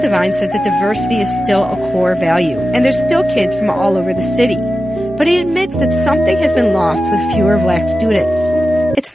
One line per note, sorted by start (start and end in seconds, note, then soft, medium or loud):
0.00 0.92 B1 soft
0.00 0.37 C#4 soft
0.00 0.54 D#5 soft
0.11 0.79 F#4 soft
0.52 0.96 C#4 soft
0.52 0.94 G#5 medium
0.94 2.52 B1 soft
0.94 1.78 F#5 medium
1.37 2.01 C#4 soft
1.76 2.41 G4 soft
1.76 2.56 E5 medium
2.18 2.57 C#4 soft
2.54 4.13 B1 soft
2.54 3.78 D#5 medium
2.97 3.61 C#4 soft
3.36 4.00 G4 soft
3.76 4.40 C#4 soft
3.76 3.97 C#5 medium
3.95 5.35 E5 soft
4.16 5.71 B1 soft
4.56 5.20 A3 soft
4.96 5.60 G4 soft
5.36 5.75 C#4 soft
5.74 7.29 E2 soft
5.74 6.96 D#5 medium
6.15 6.78 E4 soft
6.55 7.18 G#4 soft
6.94 7.34 E4 soft
6.94 7.35 G#5 medium
7.33 8.88 E2 soft
7.33 8.12 E5 medium
7.73 8.37 D#4 soft
8.12 8.76 F#4 soft
8.12 8.92 D#5 medium
8.53 8.92 D#4 soft
8.90 8.95 C#5 medium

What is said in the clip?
Devine says that diversity is still a core value, and there's still kids from all over the city. But he admits that something has been lost with fewer black students. It's